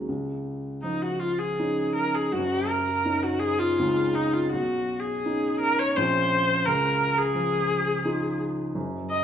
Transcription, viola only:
0.82 1.03 D#4 medium
1.02 1.21 F#4 medium
1.19 1.40 F4 medium
1.38 1.95 G#4 medium
1.95 2.16 A#4 medium
2.15 2.33 G#4 medium
2.32 2.69 F#4 medium
2.68 3.24 A#4 medium
3.23 3.41 F#4 medium
3.39 3.60 G#4 medium
3.59 4.16 F4 medium
4.15 4.35 D#4 medium
4.33 4.51 F4 medium
4.51 5.01 F#4 medium
4.99 5.59 G#4 medium
5.60 5.80 A#4 medium
5.79 5.98 C#5 medium
5.97 6.67 C5 medium
6.65 7.19 A#4 medium
7.18 8.40 G#4 medium
9.10 9.23 D#5 medium

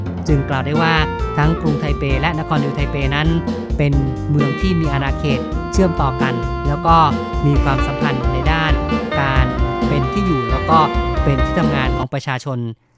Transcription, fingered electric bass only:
0.05 0.22 F2 medium
0.29 0.45 A#1 medium
0.49 0.67 F2 medium
0.73 0.90 A#2 medium
0.97 1.13 F2 medium
1.19 1.36 A#1 medium
1.42 1.76 D2 medium
1.87 2.04 C#2 medium
2.10 2.32 D2 medium
2.32 2.49 A1 medium
2.56 2.73 D3 medium
2.79 2.96 A1 medium
3.01 3.18 D2 medium
3.25 3.57 F2 medium
3.69 3.86 D2 medium
3.92 4.09 D#2 loud
4.15 4.32 G1 medium
4.38 4.54 D#3 medium
4.61 4.77 G1 medium
4.83 5.00 C2 medium
5.07 5.39 D#2 medium
5.52 5.68 E2 medium
5.74 5.91 F2 medium
5.97 6.13 C2 medium
6.20 6.36 F3 medium
6.42 6.59 C2 medium
6.76 6.84 F3 medium
6.88 6.96 F2 medium
6.99 7.07 G2 medium
7.10 7.18 F2 medium
7.33 7.41 D#2 medium
7.44 7.53 D2 medium
7.56 7.88 A#1 loud
8.12 muted fingered electric bass stroke medium
8.24 8.48 C2 medium
8.69 8.77 A#1 medium
8.80 8.97 D#2 medium
9.14 9.22 F2 loud
9.24 9.33 A#1 loud
9.36 9.69 B1 loud
9.82 10.06 C2 medium
10.15 10.31 B1 medium
10.49 10.57 D#2 loud
10.60 10.76 F2 medium
10.94 11.02 D2 loud
11.05 11.14 B1 loud
11.62 11.78 D2 medium
11.85 12.03 C2 medium

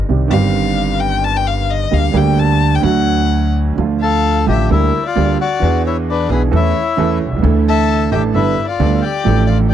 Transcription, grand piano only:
0.09 0.28 C2 medium
0.09 0.28 C3 medium
0.09 0.26 D#3 soft
0.09 0.27 G3 soft
0.09 0.28 C4 soft
0.09 0.29 G4 medium
0.28 1.84 G1 medium
0.28 1.83 G2 medium
0.28 1.82 D#3 medium
0.28 1.83 G3 medium
0.28 1.84 C4 medium
0.32 1.84 G4 medium
1.91 2.11 D2 medium
1.91 2.10 D3 medium
1.91 2.11 G3 soft
1.91 2.11 A#3 soft
1.91 2.11 G4 medium
2.11 2.80 D2 medium
2.11 2.13 D3 medium
2.11 2.79 D3 medium
2.11 2.80 G3 medium
2.11 2.80 A#3 medium
2.15 2.81 G4 medium
2.80 3.72 D2 medium
2.80 3.72 D3 medium
2.80 3.72 F#3 medium
2.80 3.73 A3 medium
2.85 3.74 F#4 medium
3.75 4.44 D2 medium
3.75 3.77 D3 medium
3.75 4.44 D3 medium
3.75 4.44 F3 medium
3.75 4.44 A3 medium
3.80 4.45 F4 medium
4.46 4.66 A1 medium
4.46 4.66 A2 medium
4.46 4.66 D3 medium
4.46 4.66 F3 medium
4.46 4.66 A3 medium
4.46 4.67 F4 medium
4.70 4.90 D2 medium
4.70 4.90 D3 medium
4.70 4.90 G3 medium
4.70 4.90 A#3 medium
4.70 4.90 G4 medium
5.15 5.35 D2 medium
5.15 5.36 D3 medium
5.15 5.36 G3 medium
5.15 5.36 A#3 medium
5.15 5.36 G4 medium
5.60 6.27 E2 medium
5.60 6.27 E3 medium
5.60 6.26 B3 medium
5.60 6.27 D4 medium
5.60 6.28 G#4 medium
6.29 6.49 B1 medium
6.29 6.49 B2 medium
6.29 6.49 E3 medium
6.29 6.49 B3 medium
6.29 6.49 D4 medium
6.29 6.49 G#4 medium
6.51 6.72 E2 medium
6.51 6.72 E3 medium
6.51 6.71 A3 medium
6.51 6.72 C#4 medium
6.51 6.72 A4 medium
6.97 7.17 E2 medium
6.97 7.17 E3 medium
6.97 7.17 A3 medium
6.97 7.17 C#4 medium
6.97 7.18 A4 medium
7.26 7.32 B1 soft
7.31 7.37 C2 medium
7.36 7.43 C#2 medium
7.41 8.08 D2 medium
7.41 8.08 D3 medium
7.41 8.07 E3 medium
7.41 8.08 A3 medium
7.41 8.08 D4 medium
7.41 8.09 A4 medium
8.11 8.31 A1 medium
8.11 8.30 A2 medium
8.11 8.30 E3 medium
8.11 8.30 A3 medium
8.11 8.31 D4 medium
8.11 8.31 A4 medium
8.35 8.54 G1 medium
8.35 8.53 G2 medium
8.35 8.53 G3 medium
8.35 8.53 B3 medium
8.35 8.54 D4 medium
8.35 8.54 A4 medium
8.79 8.99 D2 medium
8.79 8.99 D3 medium
8.79 8.99 G3 medium
8.79 8.99 B3 medium
8.79 8.99 D4 medium
8.79 8.99 A4 medium
9.24 9.73 A1 medium
9.24 9.73 A2 medium
9.24 9.73 F3 medium
9.24 9.73 A3 medium
9.24 9.73 D4 medium
9.24 9.73 A4 medium

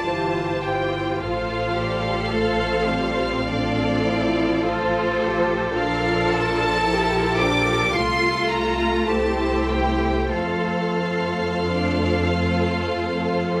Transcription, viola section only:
0.05 0.61 E3 soft
0.05 1.18 G4 soft
0.63 1.19 E3 soft
1.20 1.76 F3 soft
1.20 2.31 F4 soft
1.75 2.32 G3 soft
2.33 2.91 A3 soft
2.33 3.46 F4 soft
2.91 3.48 G3 soft
3.48 6.85 F3 soft
3.48 4.05 D4 soft
4.05 4.63 E4 soft
4.63 5.20 F4 soft
5.20 5.76 G4 soft
5.75 6.86 F4 soft
6.86 7.94 F3 soft
6.86 7.40 E4 soft
7.41 7.96 D4 soft
7.95 10.32 A3 soft
7.95 9.10 F4 soft
9.11 10.34 E4 soft
10.34 13.60 A3 soft
10.34 13.60 F4 soft

